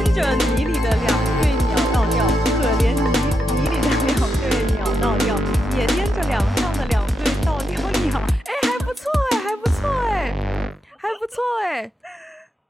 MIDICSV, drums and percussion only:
0, 0, Header, 1, 2, 480
1, 0, Start_track
1, 0, Key_signature, -2, "minor"
1, 0, Tempo, 342857
1, 80, Time_signature, 4, 2, 24, 8
1, 17280, End_track
2, 0, Start_track
2, 0, Title_t, "Drums"
2, 80, Note_on_c, 9, 42, 98
2, 81, Note_on_c, 9, 36, 116
2, 94, Note_off_c, 9, 42, 0
2, 94, Note_on_c, 9, 42, 84
2, 199, Note_off_c, 9, 42, 0
2, 199, Note_on_c, 9, 42, 41
2, 221, Note_off_c, 9, 36, 0
2, 321, Note_off_c, 9, 42, 0
2, 321, Note_on_c, 9, 42, 66
2, 323, Note_on_c, 9, 38, 34
2, 324, Note_off_c, 9, 42, 0
2, 324, Note_on_c, 9, 42, 61
2, 431, Note_off_c, 9, 42, 0
2, 431, Note_on_c, 9, 42, 68
2, 441, Note_on_c, 9, 37, 54
2, 463, Note_off_c, 9, 38, 0
2, 554, Note_off_c, 9, 42, 0
2, 554, Note_on_c, 9, 42, 91
2, 555, Note_on_c, 9, 38, 122
2, 561, Note_off_c, 9, 38, 0
2, 561, Note_off_c, 9, 42, 0
2, 561, Note_on_c, 9, 38, 121
2, 561, Note_on_c, 9, 42, 93
2, 581, Note_off_c, 9, 37, 0
2, 676, Note_off_c, 9, 38, 0
2, 676, Note_on_c, 9, 38, 41
2, 680, Note_off_c, 9, 42, 0
2, 680, Note_on_c, 9, 42, 35
2, 799, Note_off_c, 9, 42, 0
2, 799, Note_on_c, 9, 42, 72
2, 801, Note_off_c, 9, 42, 0
2, 801, Note_on_c, 9, 36, 62
2, 801, Note_on_c, 9, 42, 66
2, 816, Note_off_c, 9, 38, 0
2, 920, Note_on_c, 9, 37, 46
2, 941, Note_off_c, 9, 36, 0
2, 941, Note_off_c, 9, 42, 0
2, 1039, Note_on_c, 9, 42, 84
2, 1040, Note_off_c, 9, 42, 0
2, 1040, Note_on_c, 9, 42, 92
2, 1060, Note_off_c, 9, 37, 0
2, 1160, Note_off_c, 9, 42, 0
2, 1160, Note_on_c, 9, 42, 37
2, 1164, Note_on_c, 9, 38, 39
2, 1278, Note_on_c, 9, 46, 85
2, 1280, Note_off_c, 9, 42, 0
2, 1280, Note_on_c, 9, 36, 101
2, 1280, Note_on_c, 9, 42, 68
2, 1304, Note_off_c, 9, 38, 0
2, 1418, Note_off_c, 9, 46, 0
2, 1420, Note_off_c, 9, 36, 0
2, 1420, Note_off_c, 9, 42, 0
2, 1518, Note_on_c, 9, 38, 102
2, 1520, Note_off_c, 9, 38, 0
2, 1520, Note_on_c, 9, 38, 113
2, 1520, Note_on_c, 9, 42, 92
2, 1660, Note_off_c, 9, 38, 0
2, 1660, Note_off_c, 9, 42, 0
2, 1757, Note_on_c, 9, 42, 69
2, 1759, Note_on_c, 9, 38, 63
2, 1760, Note_off_c, 9, 42, 0
2, 1760, Note_on_c, 9, 42, 69
2, 1899, Note_off_c, 9, 38, 0
2, 1900, Note_off_c, 9, 42, 0
2, 2000, Note_on_c, 9, 36, 115
2, 2000, Note_on_c, 9, 42, 103
2, 2001, Note_off_c, 9, 42, 0
2, 2001, Note_on_c, 9, 42, 95
2, 2117, Note_off_c, 9, 42, 0
2, 2117, Note_on_c, 9, 42, 45
2, 2140, Note_off_c, 9, 36, 0
2, 2236, Note_on_c, 9, 38, 37
2, 2239, Note_off_c, 9, 42, 0
2, 2239, Note_on_c, 9, 42, 66
2, 2240, Note_off_c, 9, 42, 0
2, 2240, Note_on_c, 9, 36, 58
2, 2240, Note_on_c, 9, 42, 69
2, 2359, Note_off_c, 9, 38, 0
2, 2359, Note_on_c, 9, 38, 44
2, 2380, Note_off_c, 9, 36, 0
2, 2380, Note_off_c, 9, 42, 0
2, 2479, Note_on_c, 9, 42, 86
2, 2480, Note_off_c, 9, 38, 0
2, 2480, Note_off_c, 9, 42, 0
2, 2480, Note_on_c, 9, 38, 115
2, 2480, Note_on_c, 9, 42, 95
2, 2486, Note_off_c, 9, 38, 0
2, 2486, Note_on_c, 9, 38, 120
2, 2600, Note_off_c, 9, 38, 0
2, 2600, Note_on_c, 9, 38, 43
2, 2601, Note_off_c, 9, 42, 0
2, 2601, Note_on_c, 9, 42, 36
2, 2720, Note_on_c, 9, 36, 105
2, 2721, Note_off_c, 9, 42, 0
2, 2721, Note_on_c, 9, 42, 69
2, 2725, Note_off_c, 9, 42, 0
2, 2725, Note_on_c, 9, 42, 76
2, 2740, Note_off_c, 9, 38, 0
2, 2840, Note_on_c, 9, 37, 47
2, 2860, Note_off_c, 9, 36, 0
2, 2865, Note_off_c, 9, 42, 0
2, 2958, Note_on_c, 9, 42, 93
2, 2961, Note_off_c, 9, 42, 0
2, 2961, Note_on_c, 9, 42, 96
2, 2980, Note_off_c, 9, 37, 0
2, 3081, Note_off_c, 9, 42, 0
2, 3081, Note_on_c, 9, 42, 45
2, 3194, Note_off_c, 9, 42, 0
2, 3194, Note_on_c, 9, 42, 78
2, 3201, Note_off_c, 9, 42, 0
2, 3201, Note_on_c, 9, 42, 68
2, 3206, Note_on_c, 9, 38, 115
2, 3305, Note_off_c, 9, 38, 0
2, 3305, Note_on_c, 9, 38, 48
2, 3341, Note_off_c, 9, 42, 0
2, 3435, Note_on_c, 9, 42, 83
2, 3437, Note_off_c, 9, 38, 0
2, 3437, Note_on_c, 9, 38, 105
2, 3441, Note_off_c, 9, 38, 0
2, 3441, Note_off_c, 9, 42, 0
2, 3441, Note_on_c, 9, 38, 115
2, 3441, Note_on_c, 9, 42, 96
2, 3560, Note_off_c, 9, 38, 0
2, 3560, Note_on_c, 9, 38, 59
2, 3581, Note_off_c, 9, 42, 0
2, 3680, Note_on_c, 9, 42, 73
2, 3684, Note_off_c, 9, 38, 0
2, 3684, Note_on_c, 9, 38, 106
2, 3695, Note_off_c, 9, 42, 0
2, 3695, Note_on_c, 9, 42, 76
2, 3802, Note_off_c, 9, 38, 0
2, 3802, Note_on_c, 9, 38, 106
2, 3815, Note_off_c, 9, 42, 0
2, 3815, Note_on_c, 9, 42, 76
2, 3916, Note_off_c, 9, 42, 0
2, 3916, Note_on_c, 9, 42, 85
2, 3920, Note_on_c, 9, 36, 113
2, 3921, Note_off_c, 9, 42, 0
2, 3921, Note_on_c, 9, 42, 103
2, 3923, Note_off_c, 9, 38, 0
2, 3923, Note_on_c, 9, 38, 101
2, 4039, Note_off_c, 9, 38, 0
2, 4039, Note_on_c, 9, 38, 55
2, 4060, Note_off_c, 9, 36, 0
2, 4061, Note_off_c, 9, 42, 0
2, 4160, Note_on_c, 9, 42, 71
2, 4162, Note_off_c, 9, 42, 0
2, 4162, Note_on_c, 9, 42, 70
2, 4179, Note_off_c, 9, 38, 0
2, 4275, Note_on_c, 9, 38, 44
2, 4280, Note_on_c, 9, 37, 58
2, 4302, Note_off_c, 9, 42, 0
2, 4399, Note_on_c, 9, 42, 96
2, 4400, Note_off_c, 9, 38, 0
2, 4400, Note_off_c, 9, 42, 0
2, 4400, Note_on_c, 9, 38, 119
2, 4400, Note_on_c, 9, 42, 96
2, 4406, Note_off_c, 9, 38, 0
2, 4406, Note_on_c, 9, 38, 117
2, 4420, Note_off_c, 9, 37, 0
2, 4516, Note_off_c, 9, 38, 0
2, 4516, Note_on_c, 9, 38, 37
2, 4520, Note_off_c, 9, 42, 0
2, 4520, Note_on_c, 9, 42, 39
2, 4640, Note_off_c, 9, 42, 0
2, 4640, Note_on_c, 9, 36, 62
2, 4640, Note_on_c, 9, 42, 73
2, 4646, Note_off_c, 9, 42, 0
2, 4646, Note_on_c, 9, 42, 67
2, 4656, Note_off_c, 9, 38, 0
2, 4760, Note_on_c, 9, 37, 50
2, 4780, Note_off_c, 9, 36, 0
2, 4786, Note_off_c, 9, 42, 0
2, 4871, Note_on_c, 9, 42, 90
2, 4879, Note_off_c, 9, 42, 0
2, 4879, Note_on_c, 9, 42, 100
2, 4900, Note_off_c, 9, 37, 0
2, 4999, Note_off_c, 9, 42, 0
2, 4999, Note_on_c, 9, 42, 40
2, 5004, Note_on_c, 9, 38, 39
2, 5120, Note_off_c, 9, 42, 0
2, 5120, Note_on_c, 9, 42, 70
2, 5122, Note_on_c, 9, 46, 84
2, 5144, Note_off_c, 9, 38, 0
2, 5240, Note_off_c, 9, 42, 0
2, 5240, Note_on_c, 9, 42, 40
2, 5262, Note_off_c, 9, 46, 0
2, 5360, Note_off_c, 9, 42, 0
2, 5360, Note_on_c, 9, 38, 108
2, 5360, Note_on_c, 9, 42, 78
2, 5480, Note_off_c, 9, 38, 0
2, 5480, Note_on_c, 9, 38, 66
2, 5490, Note_off_c, 9, 38, 0
2, 5490, Note_on_c, 9, 38, 36
2, 5500, Note_off_c, 9, 42, 0
2, 5597, Note_on_c, 9, 42, 68
2, 5600, Note_off_c, 9, 42, 0
2, 5600, Note_on_c, 9, 42, 72
2, 5630, Note_off_c, 9, 38, 0
2, 5720, Note_on_c, 9, 38, 87
2, 5740, Note_off_c, 9, 42, 0
2, 5840, Note_on_c, 9, 42, 100
2, 5840, Note_on_c, 9, 49, 91
2, 5841, Note_on_c, 9, 36, 118
2, 5845, Note_off_c, 9, 42, 0
2, 5845, Note_on_c, 9, 42, 81
2, 5860, Note_off_c, 9, 38, 0
2, 5955, Note_off_c, 9, 42, 0
2, 5955, Note_on_c, 9, 42, 41
2, 5980, Note_off_c, 9, 49, 0
2, 5981, Note_off_c, 9, 36, 0
2, 6076, Note_off_c, 9, 42, 0
2, 6076, Note_on_c, 9, 42, 65
2, 6080, Note_off_c, 9, 42, 0
2, 6080, Note_on_c, 9, 42, 67
2, 6081, Note_on_c, 9, 36, 60
2, 6081, Note_on_c, 9, 38, 35
2, 6197, Note_off_c, 9, 38, 0
2, 6197, Note_on_c, 9, 38, 41
2, 6220, Note_off_c, 9, 42, 0
2, 6221, Note_off_c, 9, 36, 0
2, 6316, Note_off_c, 9, 38, 0
2, 6316, Note_on_c, 9, 38, 116
2, 6316, Note_on_c, 9, 42, 80
2, 6319, Note_off_c, 9, 38, 0
2, 6319, Note_off_c, 9, 42, 0
2, 6319, Note_on_c, 9, 38, 118
2, 6319, Note_on_c, 9, 42, 96
2, 6438, Note_off_c, 9, 38, 0
2, 6438, Note_on_c, 9, 38, 43
2, 6440, Note_off_c, 9, 42, 0
2, 6440, Note_on_c, 9, 42, 37
2, 6560, Note_off_c, 9, 42, 0
2, 6560, Note_on_c, 9, 42, 68
2, 6561, Note_on_c, 9, 36, 108
2, 6565, Note_off_c, 9, 42, 0
2, 6565, Note_on_c, 9, 42, 72
2, 6578, Note_off_c, 9, 38, 0
2, 6701, Note_off_c, 9, 36, 0
2, 6705, Note_off_c, 9, 42, 0
2, 6798, Note_on_c, 9, 42, 93
2, 6800, Note_off_c, 9, 42, 0
2, 6800, Note_on_c, 9, 42, 90
2, 6921, Note_off_c, 9, 42, 0
2, 6921, Note_on_c, 9, 42, 37
2, 6927, Note_off_c, 9, 42, 0
2, 6927, Note_on_c, 9, 42, 45
2, 7040, Note_off_c, 9, 42, 0
2, 7040, Note_on_c, 9, 42, 65
2, 7041, Note_off_c, 9, 42, 0
2, 7041, Note_on_c, 9, 42, 73
2, 7181, Note_off_c, 9, 42, 0
2, 7271, Note_on_c, 9, 42, 59
2, 7280, Note_on_c, 9, 38, 36
2, 7281, Note_off_c, 9, 38, 0
2, 7281, Note_off_c, 9, 42, 0
2, 7281, Note_on_c, 9, 38, 121
2, 7281, Note_on_c, 9, 42, 97
2, 7399, Note_off_c, 9, 42, 0
2, 7399, Note_on_c, 9, 42, 75
2, 7421, Note_off_c, 9, 38, 0
2, 7511, Note_off_c, 9, 42, 0
2, 7511, Note_on_c, 9, 42, 36
2, 7520, Note_off_c, 9, 42, 0
2, 7520, Note_on_c, 9, 42, 68
2, 7634, Note_on_c, 9, 38, 33
2, 7637, Note_off_c, 9, 42, 0
2, 7637, Note_on_c, 9, 42, 59
2, 7760, Note_off_c, 9, 42, 0
2, 7760, Note_on_c, 9, 36, 122
2, 7760, Note_on_c, 9, 42, 95
2, 7766, Note_off_c, 9, 42, 0
2, 7766, Note_on_c, 9, 42, 74
2, 7774, Note_off_c, 9, 38, 0
2, 7875, Note_off_c, 9, 42, 0
2, 7875, Note_on_c, 9, 42, 42
2, 7900, Note_off_c, 9, 36, 0
2, 7994, Note_off_c, 9, 42, 0
2, 7994, Note_on_c, 9, 42, 60
2, 7997, Note_on_c, 9, 38, 30
2, 8000, Note_off_c, 9, 42, 0
2, 8000, Note_on_c, 9, 42, 65
2, 8123, Note_off_c, 9, 42, 0
2, 8123, Note_on_c, 9, 42, 59
2, 8137, Note_off_c, 9, 38, 0
2, 8238, Note_on_c, 9, 38, 104
2, 8240, Note_off_c, 9, 38, 0
2, 8240, Note_off_c, 9, 42, 0
2, 8240, Note_on_c, 9, 38, 124
2, 8240, Note_on_c, 9, 42, 91
2, 8249, Note_off_c, 9, 42, 0
2, 8249, Note_on_c, 9, 42, 82
2, 8360, Note_off_c, 9, 42, 0
2, 8360, Note_on_c, 9, 42, 36
2, 8366, Note_off_c, 9, 38, 0
2, 8366, Note_on_c, 9, 38, 38
2, 8479, Note_off_c, 9, 42, 0
2, 8479, Note_on_c, 9, 42, 63
2, 8480, Note_on_c, 9, 36, 65
2, 8483, Note_off_c, 9, 42, 0
2, 8483, Note_on_c, 9, 42, 60
2, 8506, Note_off_c, 9, 38, 0
2, 8620, Note_off_c, 9, 36, 0
2, 8623, Note_off_c, 9, 42, 0
2, 8719, Note_on_c, 9, 42, 91
2, 8727, Note_off_c, 9, 42, 0
2, 8727, Note_on_c, 9, 42, 80
2, 8839, Note_off_c, 9, 42, 0
2, 8839, Note_on_c, 9, 42, 36
2, 8840, Note_on_c, 9, 38, 38
2, 8959, Note_off_c, 9, 42, 0
2, 8959, Note_on_c, 9, 42, 64
2, 8960, Note_on_c, 9, 36, 102
2, 8961, Note_on_c, 9, 46, 77
2, 8980, Note_off_c, 9, 38, 0
2, 9099, Note_off_c, 9, 42, 0
2, 9100, Note_off_c, 9, 36, 0
2, 9101, Note_off_c, 9, 46, 0
2, 9199, Note_on_c, 9, 38, 118
2, 9199, Note_on_c, 9, 42, 91
2, 9201, Note_off_c, 9, 42, 0
2, 9201, Note_on_c, 9, 42, 84
2, 9208, Note_off_c, 9, 38, 0
2, 9208, Note_on_c, 9, 38, 97
2, 9341, Note_off_c, 9, 42, 0
2, 9348, Note_off_c, 9, 38, 0
2, 9432, Note_on_c, 9, 42, 64
2, 9434, Note_on_c, 9, 38, 57
2, 9439, Note_off_c, 9, 42, 0
2, 9439, Note_on_c, 9, 42, 69
2, 9574, Note_off_c, 9, 38, 0
2, 9579, Note_off_c, 9, 42, 0
2, 9673, Note_on_c, 9, 42, 77
2, 9679, Note_off_c, 9, 42, 0
2, 9679, Note_on_c, 9, 42, 91
2, 9680, Note_on_c, 9, 36, 119
2, 9800, Note_off_c, 9, 42, 0
2, 9800, Note_on_c, 9, 42, 43
2, 9820, Note_off_c, 9, 36, 0
2, 9916, Note_off_c, 9, 42, 0
2, 9916, Note_on_c, 9, 42, 61
2, 9919, Note_off_c, 9, 42, 0
2, 9919, Note_on_c, 9, 42, 63
2, 9920, Note_on_c, 9, 36, 65
2, 9923, Note_on_c, 9, 38, 38
2, 10046, Note_off_c, 9, 38, 0
2, 10046, Note_on_c, 9, 38, 39
2, 10059, Note_off_c, 9, 42, 0
2, 10060, Note_off_c, 9, 36, 0
2, 10160, Note_off_c, 9, 38, 0
2, 10160, Note_on_c, 9, 38, 124
2, 10160, Note_on_c, 9, 42, 82
2, 10162, Note_off_c, 9, 38, 0
2, 10162, Note_on_c, 9, 38, 122
2, 10280, Note_off_c, 9, 42, 0
2, 10280, Note_on_c, 9, 42, 34
2, 10287, Note_off_c, 9, 38, 0
2, 10287, Note_on_c, 9, 38, 39
2, 10400, Note_off_c, 9, 42, 0
2, 10400, Note_on_c, 9, 36, 113
2, 10400, Note_on_c, 9, 42, 61
2, 10409, Note_off_c, 9, 42, 0
2, 10409, Note_on_c, 9, 42, 63
2, 10427, Note_off_c, 9, 38, 0
2, 10540, Note_off_c, 9, 36, 0
2, 10549, Note_off_c, 9, 42, 0
2, 10634, Note_on_c, 9, 42, 84
2, 10639, Note_off_c, 9, 42, 0
2, 10639, Note_on_c, 9, 42, 85
2, 10760, Note_off_c, 9, 42, 0
2, 10760, Note_on_c, 9, 42, 33
2, 10768, Note_off_c, 9, 42, 0
2, 10768, Note_on_c, 9, 42, 42
2, 10875, Note_off_c, 9, 42, 0
2, 10875, Note_on_c, 9, 42, 85
2, 10880, Note_off_c, 9, 42, 0
2, 10880, Note_on_c, 9, 42, 62
2, 10892, Note_on_c, 9, 38, 112
2, 10994, Note_off_c, 9, 38, 0
2, 10994, Note_on_c, 9, 38, 34
2, 11020, Note_off_c, 9, 42, 0
2, 11119, Note_off_c, 9, 38, 0
2, 11119, Note_on_c, 9, 38, 122
2, 11119, Note_on_c, 9, 42, 85
2, 11120, Note_off_c, 9, 42, 0
2, 11120, Note_on_c, 9, 42, 92
2, 11236, Note_off_c, 9, 38, 0
2, 11236, Note_on_c, 9, 38, 60
2, 11260, Note_off_c, 9, 42, 0
2, 11355, Note_on_c, 9, 42, 61
2, 11360, Note_off_c, 9, 42, 0
2, 11360, Note_on_c, 9, 42, 62
2, 11376, Note_off_c, 9, 38, 0
2, 11500, Note_off_c, 9, 42, 0
2, 11600, Note_on_c, 9, 42, 86
2, 11601, Note_on_c, 9, 36, 120
2, 11740, Note_off_c, 9, 42, 0
2, 11741, Note_off_c, 9, 36, 0
2, 11840, Note_on_c, 9, 42, 60
2, 11980, Note_off_c, 9, 42, 0
2, 12080, Note_on_c, 9, 38, 120
2, 12080, Note_on_c, 9, 42, 86
2, 12200, Note_off_c, 9, 42, 0
2, 12200, Note_on_c, 9, 42, 33
2, 12220, Note_off_c, 9, 38, 0
2, 12320, Note_off_c, 9, 42, 0
2, 12320, Note_on_c, 9, 42, 61
2, 12321, Note_on_c, 9, 36, 64
2, 12460, Note_off_c, 9, 42, 0
2, 12461, Note_off_c, 9, 36, 0
2, 12561, Note_on_c, 9, 42, 81
2, 12680, Note_off_c, 9, 42, 0
2, 12680, Note_on_c, 9, 42, 33
2, 12800, Note_on_c, 9, 36, 103
2, 12801, Note_off_c, 9, 42, 0
2, 12801, Note_on_c, 9, 42, 60
2, 12940, Note_off_c, 9, 36, 0
2, 12941, Note_off_c, 9, 42, 0
2, 13040, Note_on_c, 9, 38, 113
2, 13040, Note_on_c, 9, 42, 85
2, 13180, Note_off_c, 9, 38, 0
2, 13180, Note_off_c, 9, 42, 0
2, 13280, Note_on_c, 9, 42, 60
2, 13420, Note_off_c, 9, 42, 0
2, 13520, Note_on_c, 9, 36, 99
2, 13520, Note_on_c, 9, 43, 100
2, 13520, Note_on_c, 9, 46, 84
2, 13660, Note_off_c, 9, 36, 0
2, 13660, Note_off_c, 9, 43, 0
2, 13660, Note_off_c, 9, 46, 0
2, 17280, End_track
0, 0, End_of_file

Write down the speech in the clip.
颠着泥里的两对鸟倒吊， 可怜泥泥里的两对鸟倒吊，也颠着梁上的两对倒吊鸟。哎，还不错哎，还不错哎，还不错哎。